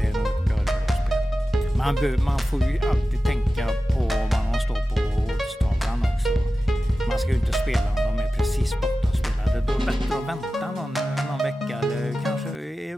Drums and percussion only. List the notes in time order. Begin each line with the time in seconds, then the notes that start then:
0.04 kick, closed hi-hat
0.11 closed hi-hat
0.18 closed hi-hat
0.25 closed hi-hat
0.46 kick, closed hi-hat
0.57 kick
0.68 clap, closed hi-hat
0.89 kick, clap, closed hi-hat
1.11 closed hi-hat
1.32 closed hi-hat, open hi-hat
1.39 closed hi-hat
1.47 closed hi-hat
1.54 kick, closed hi-hat
1.61 closed hi-hat
1.68 closed hi-hat
1.75 kick, closed hi-hat
1.97 closed hi-hat
2.18 kick, closed hi-hat
2.29 kick
2.39 clap, closed hi-hat
2.61 kick, closed hi-hat
2.82 closed hi-hat
2.93 kick
3.04 closed hi-hat
3.14 closed hi-hat
3.25 kick, closed hi-hat
3.47 kick, closed hi-hat
3.54 closed hi-hat
3.61 closed hi-hat
3.68 closed hi-hat
3.89 kick, closed hi-hat
4.00 kick
4.11 clap, closed hi-hat
4.32 kick, clap, closed hi-hat
4.54 closed hi-hat
4.75 closed hi-hat
4.82 closed hi-hat
4.89 closed hi-hat
4.97 kick, closed hi-hat
5.04 closed hi-hat
5.11 closed hi-hat
5.18 kick, closed hi-hat
5.25 closed hi-hat
5.32 closed hi-hat
5.39 closed hi-hat
5.61 kick, open hi-hat
5.72 kick
5.82 clap, closed hi-hat
6.04 kick, closed hi-hat
6.25 closed hi-hat
6.36 kick
6.47 closed hi-hat, open hi-hat
6.54 closed hi-hat
6.61 closed hi-hat
6.68 kick, closed hi-hat
6.75 closed hi-hat
6.82 closed hi-hat
6.89 kick, closed hi-hat
6.97 closed hi-hat
7.04 closed hi-hat
7.11 closed hi-hat
7.32 kick, closed hi-hat
7.43 kick
7.54 clap, closed hi-hat
7.75 kick, clap, closed hi-hat
7.97 closed hi-hat
8.18 closed hi-hat
8.25 closed hi-hat
8.32 closed hi-hat
8.39 kick, closed hi-hat
8.47 closed hi-hat
8.54 closed hi-hat
8.61 kick, closed hi-hat
8.82 closed hi-hat
9.04 kick, closed hi-hat
9.14 kick
9.25 clap, closed hi-hat
9.47 kick, closed hi-hat
9.68 snare
9.79 snare
9.89 snare
10.00 snare
10.11 closed hi-hat
10.32 closed hi-hat
10.39 closed hi-hat
10.47 closed hi-hat
10.54 closed hi-hat
10.75 closed hi-hat
10.96 clap, closed hi-hat
11.18 clap, closed hi-hat
11.39 closed hi-hat
11.61 closed hi-hat
11.68 closed hi-hat
11.75 closed hi-hat
11.82 closed hi-hat
11.89 closed hi-hat
11.97 closed hi-hat
12.04 closed hi-hat
12.11 closed hi-hat
12.18 closed hi-hat
12.25 closed hi-hat
12.47 closed hi-hat